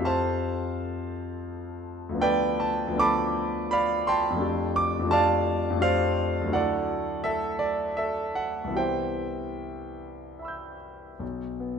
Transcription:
0.00 2.12 F2 medium
0.00 2.10 F3 soft
0.00 2.14 C4 soft
0.00 2.16 G4 soft
0.00 2.17 A4 soft
0.05 1.13 C5 medium
0.05 1.12 F5 medium
0.05 1.16 A5 loud
2.09 2.85 D2 medium
2.09 2.88 F3 soft
2.14 2.91 B3 soft
2.14 2.94 D4 soft
2.20 2.96 A4 soft
2.20 2.58 B4 medium
2.20 2.59 D5 medium
2.20 2.61 G5 loud
2.60 2.99 A5 medium
2.87 4.32 D2 medium
2.87 4.31 F3 soft
2.93 4.35 B3 soft
2.93 4.37 D4 soft
2.98 4.38 A4 medium
2.98 3.69 A5 medium
2.98 3.68 B5 medium
2.98 3.72 D6 loud
3.71 4.05 D5 medium
3.71 4.06 F5 medium
3.71 4.07 B5 loud
4.07 4.75 G5 medium
4.07 4.75 A5 medium
4.07 4.78 C6 loud
4.30 4.98 F2 medium
4.30 5.00 F3 soft
4.36 5.03 A3 soft
4.36 5.05 D4 soft
4.42 5.09 G4 soft
4.76 5.12 D6 loud
4.99 5.69 F2 medium
4.99 5.71 F3 medium
5.05 5.74 A3 medium
5.05 5.77 D4 medium
5.10 5.79 G4 soft
5.10 5.79 D5 medium
5.10 5.79 F5 medium
5.10 5.82 A5 loud
5.70 6.45 F2 medium
5.70 6.46 F3 soft
5.76 6.45 A3 medium
5.76 6.48 D4 medium
5.81 6.50 G4 medium
5.81 6.50 C5 medium
5.81 6.50 D5 medium
5.81 6.53 F5 loud
6.41 8.68 D2 medium
6.41 8.70 F#3 soft
6.47 8.71 A3 soft
6.47 8.72 D4 soft
6.52 8.71 E4 soft
6.52 7.20 A4 medium
6.52 7.20 D5 medium
6.52 7.24 F#5 loud
7.24 7.58 A4 medium
7.24 7.60 E5 loud
7.59 7.97 D5 medium
7.97 8.35 A4 medium
7.97 8.37 E5 medium
8.35 8.78 F#5 medium
8.64 11.10 C2 soft
8.64 11.12 E3 soft
8.70 11.13 B3 soft
8.70 11.14 E4 soft
8.76 11.16 G4 soft
8.76 10.76 C5 medium
8.76 10.38 E5 medium
8.76 10.80 G5 medium
10.39 11.17 E5 soft
10.39 11.18 B5 soft
10.45 11.20 E6 soft
10.45 11.21 G6 soft
11.19 11.79 B1 soft
11.60 11.79 B3 soft

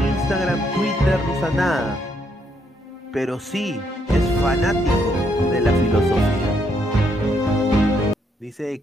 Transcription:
0.00 0.12 C#2 medium
0.00 0.13 C#3 loud
0.00 0.21 C#3 medium
0.00 0.16 F3 medium
0.00 2.04 G#3 medium
0.00 0.16 C#4 medium
0.00 2.00 C#4 medium
0.00 2.04 C#4 medium
0.00 2.00 F4 medium
0.00 2.04 F4 medium
0.00 2.04 G#4 medium
0.00 2.00 C#5 medium
0.00 0.73 G#5 loud
0.23 0.38 C#2 medium
0.23 taiko mid medium
0.48 0.64 C#2 medium
0.48 0.57 C#2 medium
0.48 0.57 C#3 medium
0.48 0.56 F3 soft
0.48 0.64 C#4 medium
0.48 taiko mid medium
0.73 0.90 C#3 medium
0.73 1.00 C6 medium
0.99 1.08 C#2 medium
0.99 1.16 C#2 medium
0.99 1.24 C#3 medium
0.99 1.08 C#3 medium
0.99 1.16 C#3 medium
0.99 1.19 F3 medium
0.99 1.19 C#4 medium
0.99 1.77 A#5 medium
0.99 taiko medium
1.26 1.42 C#3 medium
1.26 taiko mid soft
1.52 1.60 C#2 medium
1.52 1.68 C#2 medium
1.52 1.60 C#3 medium
1.52 1.60 F3 medium
1.52 1.68 C#4 medium
1.52 taiko mid medium
1.78 1.94 C#2 medium
1.78 1.87 C#2 soft
1.78 1.86 C#3 medium
1.78 1.86 G#3 soft
1.78 1.94 C#4 medium
1.78 2.04 G#5 medium
2.04 swell medium
4.10 4.18 F1 medium
4.10 4.26 F2 loud
4.10 4.19 F2 medium
4.10 4.26 F3 medium
4.10 6.14 F3 medium
4.10 4.35 G#3 medium
4.10 8.13 C4 medium
4.10 4.35 F4 medium
4.10 6.14 F4 medium
4.10 4.85 F4 loud
4.10 8.13 G#4 medium
4.10 4.34 C5 medium
4.10 4.84 F5 loud
4.10 taiko loud
4.10 impact medium
4.36 4.44 F1 medium
4.36 4.52 F2 medium
4.36 4.44 F2 medium
4.36 4.44 G#3 medium
4.36 4.44 D#4 medium
4.36 4.52 F4 medium
4.36 4.44 A#4 medium
4.62 4.78 F2 medium
4.62 taiko low-mid medium
4.87 4.96 F1 medium
4.87 4.95 F2 medium
4.87 5.04 F2 loud
4.87 5.03 F3 loud
4.87 5.12 G#3 medium
4.87 5.12 F4 medium
4.87 5.15 A#4 loud
4.87 5.12 C5 medium
4.87 5.14 A#5 medium
4.87 taiko medium
5.13 5.22 F1 medium
5.13 5.21 F2 medium
5.13 5.29 F3 medium
5.13 5.22 G#3 medium
5.13 5.29 C4 medium
5.13 5.22 D#4 medium
5.13 5.92 G#4 medium
5.13 5.22 A#4 medium
5.13 5.90 G#5 medium
5.39 5.47 F1 medium
5.39 5.47 F2 medium
5.39 5.56 F3 medium
5.39 5.47 G#3 medium
5.39 5.55 C4 medium
5.39 5.47 F4 medium
5.39 5.48 C5 medium
5.39 taiko low-mid medium
5.65 5.73 F1 medium
5.65 5.73 F2 medium
5.65 5.81 F2 loud
5.65 5.81 F3 medium
5.65 5.90 G#3 medium
5.65 5.90 F4 loud
5.65 5.90 C5 medium
5.65 taiko medium
5.91 5.99 F1 medium
5.91 6.00 F2 medium
5.91 6.07 F2 medium
5.91 5.99 G#3 medium
5.91 6.00 D#4 medium
5.91 6.07 F4 medium
5.91 6.18 G4 loud
5.91 6.00 A#4 medium
5.91 6.17 G5 medium
6.17 6.25 G#1 medium
6.17 6.25 G#2 medium
6.17 6.33 G#2 loud
6.17 6.33 G#3 medium
6.17 8.13 G#3 medium
6.17 6.42 G#3 medium
6.17 8.13 D#4 medium
6.17 6.42 D#4 medium
6.17 6.43 F4 loud
6.17 6.41 C5 medium
6.17 6.43 F5 medium
6.17 taiko loud
6.42 6.51 G#1 medium
6.42 6.51 G#2 medium
6.42 6.59 G#2 medium
6.42 6.51 G#3 medium
6.42 6.51 C#4 medium
6.42 6.69 D#4 loud
6.42 6.58 G#4 medium
6.42 6.50 A#4 medium
6.42 6.69 D#5 medium
6.68 6.85 G#2 medium
6.68 7.19 C4 loud
6.68 7.20 C5 medium
6.68 taiko low-mid medium
6.94 7.03 G#1 medium
6.94 7.02 G#2 medium
6.94 7.11 G#2 medium
6.94 7.10 G#3 loud
6.94 7.19 G#3 medium
6.94 7.19 D#4 medium
6.94 7.19 C5 medium
6.94 taiko medium
7.19 7.29 G#1 medium
7.19 7.28 G#2 medium
7.19 7.28 G#3 medium
7.19 7.37 G#3 medium
7.19 7.97 C4 loud
7.19 7.28 C#4 medium
7.19 7.36 D#4 medium
7.19 7.27 A#4 medium
7.19 7.97 C5 loud
7.46 7.55 G#1 medium
7.46 7.55 G#2 medium
7.46 7.54 G#3 medium
7.46 7.63 G#3 medium
7.46 7.54 D#4 medium
7.46 7.62 D#4 medium
7.46 7.54 C5 medium
7.46 taiko low-mid medium
7.72 7.81 G#1 medium
7.72 7.80 G#2 loud
7.72 7.88 G#2 loud
7.72 7.88 G#3 loud
7.72 7.97 G#3 medium
7.72 7.97 D#4 medium
7.72 7.97 C5 loud
7.72 taiko medium
7.98 8.07 G#1 medium
7.98 8.06 G#2 medium
7.98 8.13 G#2 medium
7.98 8.07 G#3 medium
7.98 8.07 C#4 medium
7.98 8.13 D#4 loud
7.98 8.13 G#4 medium
7.98 8.07 A#4 medium
7.98 8.13 D#5 medium

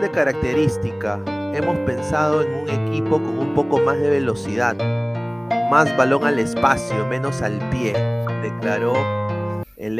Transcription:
0.00 0.10 D#3 soft
0.00 0.11 C4 soft
0.13 0.31 D#3 soft
0.13 0.31 C4 soft
0.33 0.52 D#3 soft
0.53 2.66 G2 soft
0.53 1.23 A#4 soft
0.90 1.47 G3 soft
1.26 1.83 D4 soft
1.26 1.60 D5 medium
1.62 2.19 G3 soft
1.62 2.30 C5 medium
1.98 2.55 D3 soft
2.32 2.69 D4 soft
2.32 2.67 A#4 soft
2.68 3.72 A2 soft
2.68 3.71 A4 medium
3.06 3.39 F#3 soft
3.41 3.72 F#3 soft
3.41 3.72 D4 soft
3.76 4.77 G2 soft
3.76 4.76 A#4 medium
4.11 4.44 G3 soft
4.45 4.77 G3 soft
4.45 4.77 D4 soft
4.79 6.86 A#2 soft
4.79 5.47 D5 medium
5.15 5.71 F3 soft
5.50 6.06 A#3 soft
5.50 5.84 F5 medium
5.86 6.41 F3 soft
5.86 6.53 D#5 medium
6.21 6.77 A#3 soft
6.56 6.91 F3 soft
6.56 6.90 D5 medium
6.90 7.91 C3 soft
6.90 7.90 C5 medium
7.26 7.59 F3 soft
7.60 7.91 F3 soft
7.60 7.91 A3 soft
7.94 8.92 A#2 medium
7.94 8.91 D5 medium
8.29 8.61 F3 soft
8.62 8.92 F3 soft
8.62 8.92 A#3 soft
8.94 9.63 G#2 medium
8.94 9.63 C5 medium
9.29 9.62 F3 soft

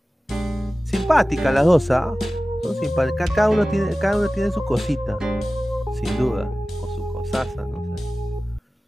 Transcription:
0.29 1.53 A#1 medium
0.29 0.68 G#3 medium
0.29 0.69 D4 medium
0.29 0.69 G4 medium
0.29 open hi-hat soft
0.93 1.25 G4 medium
0.93 snare medium
0.93 closed hi-hat soft
1.27 1.36 G4 medium
1.35 1.55 G#3 medium
1.35 1.56 D4 medium
1.35 1.56 G4 medium
1.35 1.57 G#4 medium
1.35 open hi-hat soft
1.56 2.60 F1 medium
1.56 2.02 F4 medium
1.56 open hi-hat soft
2.00 2.66 A#4 medium
2.20 snare medium
2.20 closed hi-hat soft
2.63 2.83 A#2 medium
2.63 3.25 C5 loud
2.63 open hi-hat soft
2.84 4.09 D#2 medium
2.84 open hi-hat soft
3.26 4.13 C#5 loud
3.26 kick medium
3.26 ride medium
3.51 3.89 D#3 medium
3.51 3.89 C#4 medium
3.51 3.89 G4 medium
3.51 3.89 C5 medium
3.91 open hi-hat soft
4.12 5.16 A#1 medium
4.12 4.58 C#5 medium
4.12 open hi-hat soft
4.60 5.18 C5 medium
4.76 snare medium
4.76 closed hi-hat soft
5.19 5.39 A1 medium
5.19 5.39 G#3 medium
5.19 5.40 D4 medium
5.19 5.40 G4 medium
5.24 5.82 C5 loud
5.40 6.65 A#1 medium
5.40 open hi-hat soft
5.87 6.51 G#4 medium
6.05 6.45 G#3 medium
6.05 6.45 D4 medium
6.05 6.45 G4 medium
6.05 snare medium
6.05 closed hi-hat soft
6.52 8.39 G#4 medium
6.69 7.51 F1 medium
6.69 open hi-hat soft
7.33 snare medium
7.33 closed hi-hat soft
7.55 7.75 C2 medium
7.76 7.96 F2 medium
7.97 8.59 A#1 medium
7.97 open hi-hat soft

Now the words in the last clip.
Simpáticas las dos, ¿ah? Son simpáticas. Cada uno tiene, cada uno tiene su cosita, sin duda. O su cosaza, no sé.